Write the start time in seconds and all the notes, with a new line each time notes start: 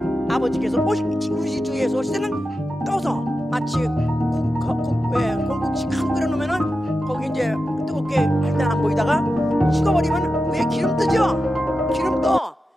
Already playing: C2 G3 C4 D#4 F4 G4 F5 G5
0.04 G3 C4 D#4
0.28 G3 C4 D#4
0.53 G3 C4 D#4
0.77 G#2 D#4 D#5
1.05 G#3 C4 D#4
1.30 G#3 C4 D#4
1.55 G#3 C4 D#4
1.80 G#3 C4 D#4
2.08 G#3 C4 D#4
2.31 G2 D6
2.45 G5
2.57 D3 D5
2.70 A#5
2.81 A#3 D4 G5
2.91 D5
3.03 D3 A#3
3.15 A#5
3.27 A#3 D4 G5
3.38 D5
3.50 D3
3.61 A#5
3.73 D#2 D#6
3.85 F#5
3.96 A#2 D#5
4.08 A#5
4.20 A#3 D#4 F#5
4.34 D#5
4.44 A#2 A#3
4.55 A#5
4.68 A#3 D#4 F#5
4.78 D#5
4.90 A#2
5.04 A#5
5.15 C2 D#6
5.28 G5
5.37 G2 D#5
5.50 C6
5.61 C4 D#4 G5
5.74 D#5
5.87 G2 C4
6.00 C6
6.09 C4 D#4 G5
6.24 D#5
6.35 G2
6.49 C6
6.60 G#2 D#6
6.72 G#5
6.87 D#3 D#5
7.02 C6
7.14 C4 D#4 G#5
7.30 D#5
7.41 D#3 C4
7.54 C6
7.67 C4 D#4 G#5
7.79 D#5
7.93 D#3
8.05 C6
8.16 G1 G2 G5
8.30 D4 A#4
8.41 D5
8.54 D4 A#4
8.66 A#5
8.78 D4 A#4
8.90 D5
9.00 D4 A#4
9.12 A#3 A#5
9.26 A#4
9.36 A#3 D5
9.51 D4 A#4
9.60 D#1 D#2 F#5
9.73 D#4 A#4
9.87 D#5
9.98 A#4
10.10 A#5
10.21 D#4 A#4
10.34 D#5
10.47 D#4 A#4
10.59 A#3 A#5
10.72 A#4
10.84 A#3 D#5
10.98 D#4 A#4
11.08 C2 G5
11.19 D#4 C5
11.32 D#5
11.44 C5
11.55 C6
11.67 D#4 C5
11.79 D#5
11.89 D#4 C5
12.00 C4 C6
12.13 C5
12.23 C4 D#5
12.33 D#4 C5